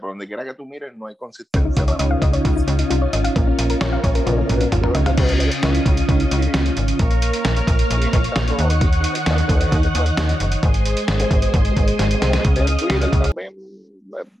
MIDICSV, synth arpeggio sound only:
0, 0, Header, 1, 2, 480
1, 0, Start_track
1, 0, Key_signature, -5, "major"
1, 0, Tempo, 454545
1, 1625, Time_signature, 4, 2, 24, 8
1, 14065, End_track
2, 0, Start_track
2, 0, Title_t, "Synth arpeggio sound"
2, 0, Program_c, 0, 84
2, 1624, Note_on_c, 0, 61, 81
2, 1704, Note_off_c, 0, 61, 0
2, 1743, Note_on_c, 0, 63, 74
2, 1824, Note_off_c, 0, 63, 0
2, 1863, Note_on_c, 0, 65, 74
2, 1944, Note_off_c, 0, 65, 0
2, 1984, Note_on_c, 0, 73, 88
2, 2064, Note_off_c, 0, 73, 0
2, 2103, Note_on_c, 0, 75, 80
2, 2184, Note_off_c, 0, 75, 0
2, 2224, Note_on_c, 0, 77, 84
2, 2304, Note_off_c, 0, 77, 0
2, 2344, Note_on_c, 0, 75, 93
2, 2424, Note_off_c, 0, 75, 0
2, 2465, Note_on_c, 0, 73, 76
2, 2545, Note_off_c, 0, 73, 0
2, 2585, Note_on_c, 0, 65, 75
2, 2665, Note_off_c, 0, 65, 0
2, 2704, Note_on_c, 0, 63, 84
2, 2784, Note_off_c, 0, 63, 0
2, 2824, Note_on_c, 0, 61, 70
2, 2904, Note_off_c, 0, 61, 0
2, 2944, Note_on_c, 0, 63, 72
2, 3024, Note_off_c, 0, 63, 0
2, 3064, Note_on_c, 0, 65, 93
2, 3144, Note_off_c, 0, 65, 0
2, 3184, Note_on_c, 0, 73, 77
2, 3264, Note_off_c, 0, 73, 0
2, 3304, Note_on_c, 0, 75, 78
2, 3385, Note_off_c, 0, 75, 0
2, 3423, Note_on_c, 0, 77, 94
2, 3504, Note_off_c, 0, 77, 0
2, 3545, Note_on_c, 0, 58, 83
2, 3625, Note_off_c, 0, 58, 0
2, 3666, Note_on_c, 0, 61, 76
2, 3746, Note_off_c, 0, 61, 0
2, 3785, Note_on_c, 0, 65, 74
2, 3865, Note_off_c, 0, 65, 0
2, 3906, Note_on_c, 0, 70, 91
2, 3985, Note_off_c, 0, 70, 0
2, 4024, Note_on_c, 0, 73, 82
2, 4104, Note_off_c, 0, 73, 0
2, 4144, Note_on_c, 0, 77, 84
2, 4224, Note_off_c, 0, 77, 0
2, 4265, Note_on_c, 0, 73, 92
2, 4345, Note_off_c, 0, 73, 0
2, 4384, Note_on_c, 0, 70, 77
2, 4464, Note_off_c, 0, 70, 0
2, 4505, Note_on_c, 0, 65, 77
2, 4585, Note_off_c, 0, 65, 0
2, 4625, Note_on_c, 0, 61, 85
2, 4705, Note_off_c, 0, 61, 0
2, 4745, Note_on_c, 0, 58, 71
2, 4825, Note_off_c, 0, 58, 0
2, 4864, Note_on_c, 0, 61, 74
2, 4945, Note_off_c, 0, 61, 0
2, 4986, Note_on_c, 0, 65, 92
2, 5065, Note_off_c, 0, 65, 0
2, 5104, Note_on_c, 0, 70, 80
2, 5185, Note_off_c, 0, 70, 0
2, 5224, Note_on_c, 0, 75, 82
2, 5304, Note_off_c, 0, 75, 0
2, 5344, Note_on_c, 0, 77, 99
2, 5424, Note_off_c, 0, 77, 0
2, 14065, End_track
0, 0, End_of_file